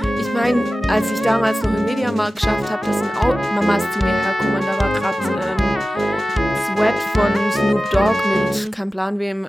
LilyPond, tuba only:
\new Staff \with { instrumentName = "Tuba" } { \clef bass \time 2/4 \tempo 4 = 153 gis,4 dis,4 | fis,4 cis,4 | fis,4 gis,4 | cis,4 gis,,4 |
cis,4 eis,4 | fis,4 cis,4 | gis,4 fis,8 dis,8 | cis,4 gis,,4 |
cis,4 gis,,4 | fis,4 cis,4 | fis,4 cis,4 | }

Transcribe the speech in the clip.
ich meine, als ich damals noch im Mediamarkt geschafft habe, da sind auch Mamas zu mir herkommen. Da war gerade ähm, Sweat von Snoop Dogg mit, kein Plan wem.